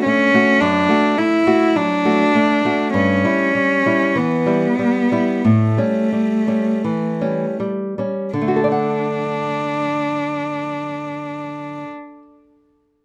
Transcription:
0.05 nylon-string guitar A3, cello C#4
0.34 nylon-string guitar A3 F#4
0.61 nylon-string guitar F#2, cello D4
0.89 nylon-string guitar A3 F#4
1.18 nylon-string guitar A3, cello E4
1.47 nylon-string guitar A3 F#4
1.76 nylon-string guitar F#3, cello D4
2.05 nylon-string guitar A3 F#4
2.35 nylon-string guitar A3
2.65 nylon-string guitar A3 F#4
2.94 nylon-string guitar G2, cello C#4
3.25 nylon-string guitar G3 E4
3.55 nylon-string guitar G3
3.86 nylon-string guitar G3 E4
4.16 nylon-string guitar E3, cello B3
4.46 nylon-string guitar G3 E4
4.79 nylon-string guitar G3
5.12 nylon-string guitar G3 E4
5.45 nylon-string guitar A2, cello A3
5.77 nylon-string guitar G3 C#4
6.12 nylon-string guitar G3
6.47 nylon-string guitar G3 C#4
6.84 nylon-string guitar E3
7.21 nylon-string guitar G3 C#4
7.60 nylon-string guitar G3
7.98 nylon-string guitar G3 C#4
8.33 nylon-string guitar D3, cello D4
8.41 nylon-string guitar A3
8.48 nylon-string guitar F#4
8.56 nylon-string guitar A4
8.64 nylon-string guitar D5
8.72 nylon-string guitar F#5

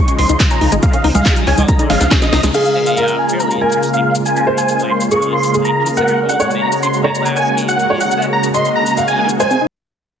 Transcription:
Already playing: supersaw synth C#6
0.08 analog synth pad C#3 F3 G#3 D#4, synth arpeggio sound C#4, closed hi-hat, shaker
0.19 analog synth bass C#2, supersaw synth C6, open hi-hat
0.29 analog synth bass C#2, analog synth pad C#3 F3 G#3 D#4, synth arpeggio sound D#4, closed hi-hat, shaker
0.40 synth arpeggio sound G#3, kick, clap, closed hi-hat, shaker
0.51 analog synth pad C#3 F3 G#3 D#4, synth arpeggio sound C#4, supersaw synth A#5, closed hi-hat, shaker
0.61 analog synth bass C#2, synth arpeggio sound D#4, open hi-hat
0.72 analog synth bass G#1, analog synth pad C#3 F3 G#3 D#4, synth arpeggio sound G#3, closed hi-hat, shaker
0.83 analog synth pad C#3 F3 G#3 D#4, supersaw synth F5, kick, closed hi-hat, shaker
0.93 synth arpeggio sound C#4, closed hi-hat, shaker
1.04 analog synth bass C#2, analog synth pad C#3 F3 G#3 D#4, synth arpeggio sound D#4, open hi-hat
1.15 analog synth bass C#2, synth arpeggio sound G#3, supersaw synth F5, closed hi-hat, high conga, shaker
1.26 analog synth pad C#3 F3 G#3 D#4, kick, clap, closed hi-hat, shaker
1.36 closed hi-hat, shaker
1.47 analog synth bass C#2, analog synth pad C#3 F3 G#3 D#4, synth arpeggio sound C#4, supersaw synth G#5, clap, open hi-hat
1.58 analog synth bass C#2, closed hi-hat, high conga, shaker
1.68 analog synth pad C#3 F3 G#3 D#4, supersaw synth A#5, kick, closed hi-hat, shaker
1.79 analog synth pad C#3 F3 G#3 D#4, synth arpeggio sound D#4, closed hi-hat, shaker
1.90 analog synth bass G#1, synth arpeggio sound G#3, supersaw synth F5, snare, open hi-hat
2.01 analog synth bass C#2, analog synth pad C#3 F3 G#3 D#4, snare, closed hi-hat, shaker
2.11 synth arpeggio sound C#4, kick, snare, clap, closed hi-hat, shaker
2.22 analog synth pad C#3 F3 G#3 D#4, supersaw synth D#5, snare, closed hi-hat, shaker
2.33 analog synth bass C#2, synth arpeggio sound D#4, snare, open hi-hat
2.43 analog synth bass C#2, analog synth pad C#3 F3 G#3 D#4, synth arpeggio sound G#3, snare, closed hi-hat, shaker
2.54 analog synth pad C#3 G#3 A#3 F4, felt piano G#4, supersaw synth F5, crash, shaker
2.65 shaker
2.76 analog synth pad C#3 G#3 A#3 F4
2.86 supersaw synth F5, shaker
2.97 analog synth pad C#3 G#3 A#3 F4, felt piano A#4, shaker
3.08 shaker
3.19 analog synth pad C#3 G#3 A#3 F4, supersaw synth G#5
3.29 shaker
3.40 analog synth pad C#3 G#3 A#3 F4, supersaw synth A#5, shaker
3.51 analog synth pad C#3 G#3 A#3 F4, shaker
3.61 felt piano A#4, supersaw synth G#5
3.72 analog synth pad C#3 G#3 A#3 F4, shaker
3.83 shaker
3.93 analog synth pad C#3 G#3 A#3 F4, supersaw synth F5, shaker
4.15 analog synth pad C#3 G#3 A#3 F4, shaker
4.25 analog synth pad C#3 G#3 A#3 F4, supersaw synth G#5, shaker
4.36 shaker
4.47 analog synth pad C#3 G#3 A#3 F4, felt piano C5
4.58 supersaw synth G#5, shaker
4.68 analog synth pad C#3 G#3 A#3 F4, shaker
4.79 shaker
4.90 analog synth pad C#3 G#3 A#3 F4, supersaw synth C6
5.01 shaker
5.11 analog synth pad C#3 G#3 A#3 F4, felt piano G#4, supersaw synth C#6, shaker
5.22 analog synth pad C#3 G#3 A#3 F4, shaker
5.33 supersaw synth C6
5.43 analog synth pad C#3 G#3 A#3 F4, shaker
5.54 felt piano G#4, shaker
5.65 analog synth pad C#3 G#3 A#3 F4, supersaw synth A#5, shaker
5.86 analog synth pad C#3 G#3 A#3 F4, shaker
5.97 analog synth pad C#3 G#3 A#3 F#4, felt piano A#4, supersaw synth F#5, shaker
6.08 shaker
6.19 analog synth pad C#3 G#3 A#3 F#4
6.29 supersaw synth F#5, shaker
6.40 analog synth pad C#3 G#3 A#3 F#4, felt piano C#5, shaker
6.51 shaker
6.61 analog synth pad C#3 G#3 A#3 F#4, supersaw synth A#5
6.72 shaker
6.83 analog synth pad C#3 G#3 A#3 F#4, supersaw synth C6, shaker
6.93 analog synth pad C#3 G#3 A#3 F#4, shaker
7.04 felt piano C#5, supersaw synth A#5
7.15 analog synth pad C#3 G#3 A#3 F#4, shaker
7.26 shaker
7.36 analog synth pad C#3 G#3 A#3 F#4, supersaw synth G#5, shaker
7.58 analog synth pad C#3 G#3 A#3 F#4, shaker
7.68 analog synth pad C#3 G#3 A#3 F#4, supersaw synth F#5, shaker
7.79 shaker
7.90 analog synth pad C#3 G#3 A#3 F#4, felt piano C#5
8.00 supersaw synth F#5, shaker
8.11 analog synth pad C#3 G#3 A#3 F#4, shaker
8.22 shaker
8.33 analog synth pad C#3 G#3 A#3 F#4, supersaw synth A#5
8.43 shaker
8.54 analog synth pad C#3 G#3 A#3 F#4, felt piano D#5, supersaw synth C6, shaker
8.65 analog synth pad C#3 G#3 A#3 F#4, shaker
8.75 supersaw synth A#5
8.86 analog synth pad C#3 G#3 A#3 F#4, shaker
8.97 felt piano F5, shaker
9.08 analog synth pad C#3 G#3 A#3 F#4, supersaw synth G#5, shaker
9.29 analog synth pad C#3 G#3 A#3 F#4, shaker
9.40 analog synth pad C3 G#3 D#4 G#4, synth arpeggio sound G#3, felt piano C5, supersaw synth G#5, shaker
9.51 synth arpeggio sound C4, shaker
9.61 analog synth pad C3 G#3 D#4 G#4, synth arpeggio sound D#4

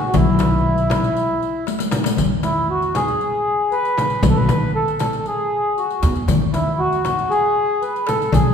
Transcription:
0.08 accordion F#4
0.14 upright bass B1, accordion E4, riq, frame drum, darbuka dum
0.39 riq, darbuka tek, frame drum
0.78 riq, darbuka ka
0.90 riq, darbuka tek, frame drum
1.04 riq, darbuka ka
1.17 riq
1.42 riq, darbuka ka
1.67 riq, darbuka tek
1.79 riq, darbuka ka
1.91 riq, darbuka tek, frame drum
2.04 riq, darbuka ka
2.17 upright bass E2, riq, darbuka dum, frame drum
2.43 accordion E4, riq, darbuka tek, frame drum
2.70 accordion F#4
2.82 riq
2.95 accordion G#4, riq, darbuka tek, frame drum
3.08 riq, darbuka ka
3.21 riq
3.72 accordion B4, riq, darbuka ka
3.85 riq
3.98 riq, darbuka tek, frame drum
4.10 riq, darbuka ka
4.23 upright bass B1, accordion B4, riq, frame drum, darbuka dum
4.30 accordion A4
4.37 accordion B4
4.49 riq, darbuka tek, frame drum
4.75 accordion A4
4.88 riq
4.99 accordion A4, riq, darbuka tek, frame drum
5.13 riq, darbuka ka
5.19 accordion A4
5.26 accordion G#4, riq
5.77 accordion F#4, riq, darbuka ka
5.90 riq
6.03 upright bass E2, riq, darbuka tek, frame drum
6.16 riq
6.28 upright bass E2, riq, frame drum, darbuka dum
6.53 accordion E4, riq, darbuka tek, frame drum
6.79 accordion F#4
6.92 riq
7.05 riq, darbuka tek, frame drum
7.17 riq, darbuka ka
7.30 accordion G#4, riq
7.82 accordion B4, riq, darbuka ka
7.96 riq
8.07 accordion A4, riq, darbuka tek, frame drum
8.21 riq, darbuka ka
8.32 upright bass B1, accordion G#4, riq, darbuka dum, frame drum

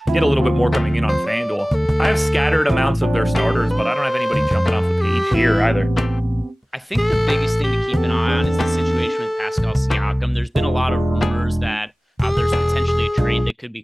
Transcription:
0.07 fingered electric bass D2, tine electric piano F3 C4 E4, cajon bass
0.40 tine electric piano F3 C4 F4, cajon slap
0.73 clean electric guitar A3 C4 F4, cajon slap
1.06 tenor saxophone C5, cajon slap
1.26 tenor saxophone D5
1.39 cajon slap
1.59 tenor saxophone D5
1.71 fingered electric bass D2, tenor saxophone A4, cajon bass
1.89 fingered electric bass D2, cajon bass
2.04 clean electric guitar A3 C4 F4, cajon slap
2.37 cajon slap
2.69 fingered electric bass A1, tine electric piano F3 C4 E4, cajon bass
3.01 tine electric piano F3 C4 D4, cajon slap
3.35 clean electric guitar A3 C4 F4, tenor saxophone G4, cajon slap
3.55 tenor saxophone A4
3.68 tenor saxophone C5, cajon slap
4.01 cajon slap
4.33 fingered electric bass D2, cajon bass
4.51 fingered electric bass F2, cajon bass
4.66 clean electric guitar A3 C4 F4, tenor saxophone A4, cajon slap
5.01 tenor saxophone G4
5.31 fingered electric bass A1, tine electric piano B3 C4 G4, tenor saxophone E4, cajon bass
5.64 tine electric piano B3 C4 G4, cajon slap
5.97 clean electric guitar E3 A3 C4 G4, cajon slap
6.30 cajon slap
6.63 cajon slap
6.95 fingered electric bass A1, tenor saxophone A4, cajon bass
7.13 fingered electric bass A1, cajon bass
7.28 clean electric guitar E3 A3 C4 G4, cajon slap
7.63 tenor saxophone G4
7.92 fingered electric bass E2, tine electric piano B3 C4 G4, cajon bass
7.97 tenor saxophone A4
8.26 tine electric piano B3 C4 D4, tenor saxophone A4
8.44 cajon bass, cajon slap
8.59 clean electric guitar E3 A3 C4 G4, cajon slap
9.25 cajon slap
9.58 fingered electric bass A1, cajon bass, cajon slap
9.75 fingered electric bass C2, cajon bass
9.90 clean electric guitar E3 A3 C4 G4, cajon slap
10.23 cajon slap
10.55 fingered electric bass E1, tine electric piano G#3 D4 F4, cajon bass
10.88 tine electric piano G#3 D4 F4, cajon slap
11.21 clean electric guitar F3 B3 D4 G#4, cajon slap
11.54 cajon slap
11.87 cajon slap
12.19 fingered electric bass E1, tenor saxophone G#4, cajon bass
12.37 fingered electric bass E1, cajon bass
12.52 clean electric guitar F3 B3 D4 G#4, cajon slap
12.85 tenor saxophone G#4, cajon slap
13.17 fingered electric bass B1, tine electric piano G#3 D4 F4, tenor saxophone G#4, cajon bass

